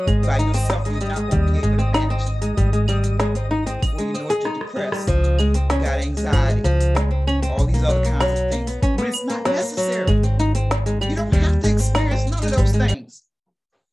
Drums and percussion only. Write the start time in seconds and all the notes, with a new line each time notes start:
0.07 kick, open hi-hat, claves, shaker
0.23 open hi-hat, shaker
0.39 shaker
0.54 open hi-hat, shaker
0.70 snare, open hi-hat, shaker
0.85 open hi-hat, shaker
0.90 shaker
0.93 shaker
0.97 shaker
1.01 shaker
1.09 shaker
1.13 open hi-hat, shaker
1.17 shaker
1.31 kick, open hi-hat, shaker
1.48 shaker
1.63 shaker
1.79 shaker
1.94 snare, open hi-hat, claves, shaker
2.11 shaker
2.26 shaker
2.42 open hi-hat, shaker
2.57 kick, open hi-hat, shaker
2.73 open hi-hat, shaker
2.88 claves, shaker
3.04 open hi-hat, shaker
3.20 snare, open hi-hat, shaker
3.35 open hi-hat, shaker
3.67 open hi-hat, shaker
3.82 kick, open hi-hat, claves, shaker
3.98 open hi-hat, shaker
4.15 shaker
4.30 open hi-hat, shaker
4.45 cross-stick
4.61 cross-stick
4.92 cross-stick
5.07 kick, open hi-hat, shaker
5.24 shaker
5.39 claves, shaker
5.54 open hi-hat, shaker
5.70 snare, open hi-hat, shaker
5.85 open hi-hat, shaker
6.02 shaker
6.17 open hi-hat, shaker
6.33 kick, open hi-hat, claves, shaker
6.50 shaker
6.65 shaker
6.81 open hi-hat, shaker
6.96 snare, open hi-hat, shaker
7.28 claves, shaker
7.43 open hi-hat
7.58 kick, open hi-hat, shaker
7.74 open hi-hat, shaker
7.90 shaker
8.05 open hi-hat, shaker
8.21 snare, open hi-hat, claves, shaker
8.36 open hi-hat, shaker
8.52 shaker
8.67 open hi-hat, shaker
8.82 kick, open hi-hat, shaker
8.98 open hi-hat, shaker
9.14 claves
9.30 open hi-hat, shaker
9.45 snare, open hi-hat, shaker
9.61 open hi-hat, shaker
9.65 shaker
9.69 shaker
9.74 shaker
9.78 shaker
9.82 shaker
9.85 shaker
9.89 open hi-hat, shaker
9.93 shaker
10.07 kick, open hi-hat, claves, shaker
10.23 open hi-hat, shaker
10.40 shaker
10.55 open hi-hat, shaker
10.71 snare, open hi-hat, shaker
10.86 open hi-hat, shaker
11.01 claves, shaker
11.17 open hi-hat
11.32 kick, open hi-hat, shaker
11.49 shaker
11.64 shaker
11.79 open hi-hat, shaker
11.95 snare, open hi-hat, claves, shaker
12.27 shaker
12.32 shaker
12.37 shaker
12.42 open hi-hat, shaker
12.48 shaker
12.53 shaker
12.57 kick, open hi-hat
12.73 open hi-hat, shaker
12.88 claves, shaker